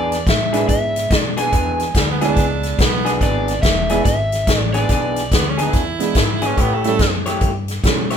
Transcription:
0.00 0.26 E2 medium
0.00 0.16 E3 medium
0.00 0.16 B3 medium
0.00 0.16 D4 medium
0.00 0.16 G#4 medium
0.00 0.29 D5 medium
0.12 snare soft
0.12 closed hi-hat medium
0.27 0.68 A2 medium
0.27 0.68 E5 medium
0.27 kick medium
0.27 snare loud
0.27 closed hi-hat medium
0.52 0.77 E3 medium
0.52 1.07 G#3 medium
0.52 1.07 B3 medium
0.52 0.77 B3 medium
0.52 1.08 D4 medium
0.52 0.77 D4 medium
0.52 1.08 E4 medium
0.52 0.77 G#4 medium
0.52 snare soft
0.52 closed hi-hat medium
0.69 1.10 G#2 medium
0.69 1.18 E5 medium
0.69 kick medium
0.69 closed hi-hat medium
0.96 snare soft
0.96 closed hi-hat medium
1.11 1.52 B2 medium
1.11 kick medium
1.11 snare loud
1.11 closed hi-hat medium
1.18 1.34 D5 medium
1.37 1.50 E3 medium
1.37 1.51 B3 medium
1.37 1.51 D4 medium
1.37 1.52 G#4 medium
1.37 2.18 G#5 medium
1.37 snare soft
1.37 closed hi-hat medium
1.51 1.94 E2 medium
1.51 1.84 E3 medium
1.51 1.84 B3 medium
1.51 1.84 D4 medium
1.51 1.84 G#4 medium
1.51 kick medium
1.51 closed hi-hat medium
1.80 snare soft
1.80 closed hi-hat medium
1.95 2.36 D2 medium
1.95 2.10 G3 medium
1.95 kick medium
1.95 snare loud
1.95 closed hi-hat medium
2.11 2.24 B3 medium
2.21 2.45 E3 medium
2.21 2.76 G#3 medium
2.21 2.76 B3 medium
2.21 2.45 B3 medium
2.21 2.45 D4 medium
2.21 2.76 D4 medium
2.21 2.82 D4 medium
2.21 2.76 E4 medium
2.21 2.45 G#4 medium
2.21 snare soft
2.21 closed hi-hat medium
2.37 2.78 C#2 medium
2.37 kick medium
2.37 snare soft
2.37 closed hi-hat medium
2.63 snare soft
2.63 closed hi-hat medium
2.79 3.20 B1 medium
2.79 3.13 B3 medium
2.79 kick medium
2.79 snare loud
2.79 closed hi-hat medium
3.05 3.20 E3 medium
3.05 3.20 B3 medium
3.05 3.21 D4 medium
3.05 3.21 G#4 medium
3.05 snare soft
3.05 closed hi-hat medium
3.21 3.62 G#1 medium
3.21 3.53 E3 medium
3.21 3.53 B3 medium
3.21 3.53 D4 medium
3.21 3.53 G#4 medium
3.21 3.61 D5 medium
3.21 kick medium
3.21 snare soft
3.21 closed hi-hat medium
3.48 snare soft
3.48 closed hi-hat medium
3.62 4.04 E1 medium
3.62 4.02 E5 medium
3.62 kick medium
3.62 snare loud
3.62 closed hi-hat medium
3.89 4.14 E3 medium
3.89 4.04 G#3 medium
3.89 4.04 B3 medium
3.89 4.14 B3 medium
3.89 4.04 D4 medium
3.89 4.14 D4 medium
3.89 4.04 E4 medium
3.89 4.13 G#4 medium
3.89 snare soft
3.89 closed hi-hat medium
4.05 4.46 G#1 medium
4.05 4.59 E5 medium
4.05 kick medium
4.05 snare soft
4.05 closed hi-hat medium
4.32 snare soft
4.32 closed hi-hat medium
4.47 4.88 A1 medium
4.47 kick medium
4.47 snare loud
4.47 closed hi-hat medium
4.59 4.73 D5 medium
4.73 4.88 E3 medium
4.73 4.89 B3 medium
4.73 4.90 D4 medium
4.73 4.89 G#4 medium
4.73 5.54 D5 medium
4.73 snare soft
4.73 closed hi-hat medium
4.89 5.30 B1 medium
4.89 5.21 E3 medium
4.89 5.21 B3 medium
4.89 5.21 D4 medium
4.89 5.22 G#4 medium
4.89 kick medium
4.89 snare soft
4.89 closed hi-hat medium
5.16 snare soft
5.16 closed hi-hat medium
5.32 5.72 D2 medium
5.32 5.50 B3 medium
5.32 kick medium
5.32 snare loud
5.32 closed hi-hat medium
5.49 5.61 C#4 medium
5.58 5.82 E3 medium
5.58 5.82 B3 medium
5.58 5.82 D4 medium
5.58 5.81 G#4 medium
5.58 snare soft
5.58 closed hi-hat medium
5.62 6.47 E4 medium
5.73 6.14 E2 medium
5.73 kick medium
5.73 snare soft
5.73 closed hi-hat medium
5.99 6.13 G#3 medium
5.99 6.14 B3 medium
5.99 6.14 D4 medium
5.99 6.14 E4 medium
5.99 snare soft
5.99 closed hi-hat medium
6.15 6.56 G#2 medium
6.15 kick medium
6.15 snare loud
6.15 closed hi-hat medium
6.42 6.58 E3 medium
6.42 6.56 B3 medium
6.42 6.56 D4 medium
6.42 6.57 G#4 medium
6.42 snare soft
6.42 closed hi-hat medium
6.46 6.62 C#4 medium
6.57 6.99 A2 medium
6.57 6.89 A3 medium
6.57 6.89 E4 medium
6.57 6.89 G4 medium
6.57 6.89 C#5 medium
6.57 kick medium
6.57 closed hi-hat medium
6.61 6.76 B3 medium
6.74 6.87 A3 medium
6.84 6.98 G3 medium
6.84 6.98 A3 medium
6.84 7.09 A3 medium
6.84 6.99 C#4 medium
6.84 6.99 E4 medium
6.84 snare soft
6.84 closed hi-hat soft
6.99 7.40 F#2 medium
6.99 kick medium
6.99 snare medium
6.99 closed hi-hat medium
7.26 7.50 A3 medium
7.26 7.50 E4 medium
7.26 7.50 G4 medium
7.26 7.49 C#5 medium
7.26 snare soft
7.26 closed hi-hat medium
7.41 7.82 G2 medium
7.41 kick medium
7.41 closed hi-hat medium
7.68 snare soft
7.68 closed hi-hat medium
7.84 8.16 B2 medium
7.84 8.08 G3 medium
7.84 8.08 A3 medium
7.84 8.08 C#4 medium
7.84 8.08 E4 medium
7.84 kick medium
7.84 snare loud
7.84 closed hi-hat medium
8.10 8.16 A3 medium
8.10 8.16 E4 medium
8.10 8.16 G4 medium
8.10 8.16 C#5 medium
8.10 snare soft
8.10 closed hi-hat medium

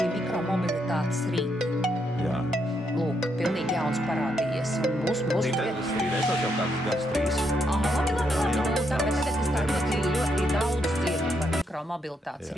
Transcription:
0.00 3.42 B2 medium
0.00 3.42 F#3 medium
0.00 3.43 B3 medium
0.00 3.42 D4 medium
0.00 3.43 D4 medium
0.00 3.43 B4 medium
0.00 0.71 E5 loud
0.69 1.34 D5 medium
1.38 1.62 A4 medium
1.61 1.85 B4 medium
1.84 2.55 F#5 loud
2.53 3.25 E5 medium
3.23 3.46 B4 medium
3.44 7.11 C2 medium
3.44 7.11 C3 medium
3.44 7.12 E3 medium
3.44 7.11 A3 medium
3.44 7.12 A3 medium
3.44 7.12 C4 medium
3.44 7.11 E4 medium
3.44 7.13 A4 medium
3.44 3.67 C5 medium
3.69 4.40 F#5 medium
4.38 4.86 E5 medium
4.84 5.06 C5 medium
5.07 5.29 B4 medium
5.30 5.41 C5 medium
5.30 noise sweep medium
5.53 5.98 G5 loud
6.00 6.21 G5 medium
6.23 6.94 F#5 medium
6.92 7.13 C5 medium
6.92 7.13 E5 medium
7.14 7.47 D2 loud
7.14 7.81 D3 medium
7.14 10.80 D3 medium
7.14 7.81 A3 medium
7.14 10.80 A3 medium
7.14 7.47 D4 loud
7.14 7.81 D4 medium
7.14 7.47 F#4 medium
7.14 10.80 F#4 medium
7.14 7.82 F#4 medium
7.14 7.47 A4 loud
7.14 7.39 D5 loud
7.14 7.82 D5 medium
7.14 closed hi-hat medium
7.26 closed hi-hat soft
7.38 8.09 A5 loud
7.38 open hi-hat loud
7.49 7.82 D2 medium
7.49 7.64 D4 medium
7.49 7.64 F#4 medium
7.49 7.64 C5 medium
7.49 closed hi-hat soft
7.61 closed hi-hat medium
7.72 closed hi-hat soft
7.83 8.16 D2 medium
7.83 8.96 D3 medium
7.83 8.96 A3 medium
7.83 8.16 D4 medium
7.83 8.97 D4 medium
7.83 8.16 F#4 medium
7.83 8.97 F#4 medium
7.83 8.16 B4 medium
7.83 8.97 F#5 medium
7.83 open hi-hat loud
7.95 closed hi-hat soft
8.07 8.79 F#5 loud
8.07 closed hi-hat medium
8.18 8.62 D2 medium
8.18 8.62 D4 medium
8.18 8.62 F#4 medium
8.18 8.62 A4 medium
8.18 closed hi-hat soft
8.30 open hi-hat medium
8.42 closed hi-hat soft
8.53 closed hi-hat medium
8.65 8.97 D2 medium
8.65 8.79 D4 medium
8.65 8.79 F#4 medium
8.65 8.79 A4 loud
8.65 closed hi-hat soft
8.76 9.00 C5 medium
8.76 open hi-hat loud
8.88 closed hi-hat soft
8.98 9.32 D2 loud
8.98 9.65 D3 medium
8.98 9.66 A3 medium
8.98 9.31 D4 loud
8.98 9.66 D4 medium
8.98 9.31 F#4 medium
8.98 9.66 F#4 medium
8.98 9.31 A4 loud
8.98 9.23 D5 loud
8.98 9.66 D5 medium
8.98 closed hi-hat medium
9.11 closed hi-hat soft
9.22 9.94 A5 loud
9.22 open hi-hat loud
9.34 9.66 D2 medium
9.34 9.48 D4 medium
9.34 9.48 F#4 medium
9.34 9.48 C5 medium
9.34 closed hi-hat soft
9.45 closed hi-hat medium
9.57 closed hi-hat soft
9.67 10.01 D2 medium
9.67 10.81 D3 medium
9.67 10.81 A3 medium
9.67 10.00 D4 medium
9.67 10.81 D4 medium
9.67 10.00 F#4 medium
9.67 10.82 F#4 medium
9.67 10.00 B4 loud
9.67 10.82 F#5 medium
9.67 open hi-hat loud
9.80 closed hi-hat soft
9.92 10.57 F#5 loud
9.92 closed hi-hat medium
10.03 10.47 D2 medium
10.03 10.47 D4 medium
10.03 10.47 F#4 medium
10.03 10.47 A4 medium
10.03 closed hi-hat soft
10.15 open hi-hat loud
10.26 closed hi-hat soft
10.38 closed hi-hat medium
10.49 10.82 D2 medium
10.49 10.64 D4 medium
10.49 10.64 F#4 medium
10.49 10.64 A4 medium
10.49 closed hi-hat soft
10.61 10.85 A4 medium
10.61 open hi-hat loud
10.72 closed hi-hat soft
10.83 11.16 E2 loud
10.83 11.62 E3 medium
10.83 11.50 G3 medium
10.83 11.16 B3 loud
10.83 11.50 D4 medium
10.83 11.16 D4 medium
10.83 11.62 D4 medium
10.83 11.16 E4 medium
10.83 11.51 E4 medium
10.83 11.16 G4 medium
10.83 11.62 G4 medium
10.83 11.08 B4 medium
10.83 11.51 B4 medium
10.83 11.16 D5 loud
10.83 closed hi-hat medium
10.95 closed hi-hat soft
11.07 11.62 E5 loud
11.07 open hi-hat loud
11.19 11.51 E2 loud
11.19 11.33 B3 medium
11.19 11.33 D4 medium
11.19 11.33 E4 medium
11.19 11.33 G4 medium
11.19 11.33 F#5 medium
11.19 closed hi-hat soft
11.30 closed hi-hat medium
11.42 closed hi-hat soft
11.52 11.62 E2 medium
11.52 11.62 G3 medium
11.52 11.62 B3 medium
11.52 11.62 D4 medium
11.52 11.62 E4 medium
11.52 11.62 G4 medium
11.52 11.62 E5 loud
11.52 11.62 E5 medium
11.52 open hi-hat loud

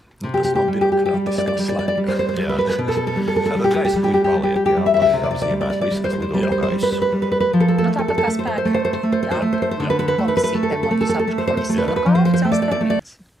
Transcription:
0.24 0.67 C3 soft
0.34 0.43 G4 soft
0.44 0.54 G4 soft
0.55 0.68 G4 soft
0.68 1.13 G3 soft
0.81 0.91 G4 soft
0.92 1.03 G4 soft
1.05 1.16 G4 soft
1.14 1.57 G3 soft
1.26 1.37 D5 soft
1.38 1.46 D5 soft
1.47 1.57 D5 medium
1.59 1.96 G3 soft
1.69 1.78 D5 medium
1.79 1.87 D5 medium
1.88 1.98 D5 medium
1.97 2.37 G3 soft
2.08 2.18 C5 soft
2.19 2.27 C5 soft
2.29 2.39 C5 soft
2.38 2.74 G3 soft
2.49 2.57 B4 soft
2.59 2.68 B4 soft
2.69 2.79 B4 soft
2.79 3.17 B2 soft
2.88 2.95 A4 soft
2.97 3.06 A4 soft
3.07 3.17 A4 medium
3.16 3.54 G3 soft
3.28 3.35 A4 soft
3.36 3.44 A4 soft
3.46 3.56 A4 medium
3.55 3.95 G3 soft
3.64 3.74 G4 soft
3.75 3.84 G4 soft
3.85 3.96 G4 soft
3.96 4.34 G3 soft
4.04 4.12 G4 soft
4.14 4.23 G4 soft
4.24 4.35 G4 soft
4.35 4.75 G3 soft
4.43 4.54 G4 soft
4.56 4.64 G4 soft
4.66 4.76 G4 soft
4.77 5.11 G3 soft
4.86 4.93 E5 soft
4.94 5.00 E5 soft
5.02 5.13 E5 medium
5.13 5.52 C3 soft
5.24 5.30 D5 soft
5.31 5.40 D5 soft
5.42 5.52 D5 medium
5.50 5.90 G3 soft
5.61 5.69 D5 soft
5.70 5.80 D5 soft
5.81 5.92 D5 soft
5.91 6.33 G3 soft
6.04 6.12 C5 medium
6.13 6.21 C5 soft
6.22 6.32 C5 soft
6.34 6.70 G3 soft
6.43 6.50 C5 soft
6.52 6.61 C5 medium
6.63 6.72 C5 medium
6.71 7.11 G3 soft
6.83 6.91 B4 soft
6.92 7.00 B4 soft
7.02 7.12 B4 medium
7.12 7.47 G3 soft
7.22 7.30 B4 soft
7.32 7.39 B4 medium
7.40 7.50 B4 medium
7.53 7.89 F3 soft
7.60 7.67 A4 medium
7.68 7.77 A4 medium
7.78 7.88 A4 medium
7.88 8.26 A3 soft
7.99 8.07 A4 soft
8.08 8.17 A4 medium
8.18 8.27 A4 medium
8.28 8.64 A3 soft
8.39 8.46 C5 soft
8.47 8.56 C5 soft
8.58 8.66 C5 soft
8.65 9.02 A3 soft
8.74 8.84 C5 soft
8.85 8.92 C5 medium
8.93 9.02 C5 medium
9.03 9.41 A3 soft
9.12 9.21 C5 soft
9.23 9.30 C5 medium
9.31 9.40 C5 medium
9.42 9.75 A3 soft
9.53 9.60 C5 medium
9.62 9.70 C5 medium
9.71 9.79 C5 medium
9.80 10.15 D3 medium
9.90 9.98 B4 medium
9.99 10.07 B4 medium
10.08 10.16 B4 medium
10.18 10.53 A3 soft
10.28 10.36 B4 medium
10.37 10.42 B4 medium
10.44 10.53 B4 medium
10.55 10.90 A3 soft
10.63 10.71 A4 soft
10.72 10.81 A4 soft
10.83 10.91 A4 soft
10.91 11.26 A3 soft
11.01 11.08 A4 soft
11.09 11.18 A4 soft
11.19 11.29 A4 medium
11.27 11.68 A3 soft
11.38 11.46 C5 medium
11.47 11.56 C5 medium
11.57 11.66 C5 medium
11.69 12.01 A3 soft
11.78 11.86 B4 soft
11.88 11.95 B4 soft
11.96 12.05 B4 medium
12.06 12.41 F3 medium
12.15 12.23 C5 medium
12.25 12.32 C5 medium
12.34 12.42 C5 medium
12.45 12.79 A3 soft
12.52 12.60 D5 medium
12.62 12.70 D5 medium
12.71 12.80 D5 medium
12.81 12.99 A3 soft
12.90 12.99 D5 medium

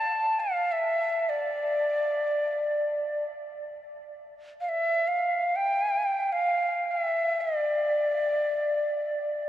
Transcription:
0.00 0.41 A5 medium
0.40 0.73 F5 medium
0.72 1.31 E5 medium
1.29 3.24 D5 medium
4.61 4.70 F5 medium
4.69 5.09 E5 medium
5.08 5.57 F5 medium
5.56 6.34 G5 medium
6.32 6.93 F5 medium
6.91 7.42 E5 medium
7.41 9.49 D5 medium

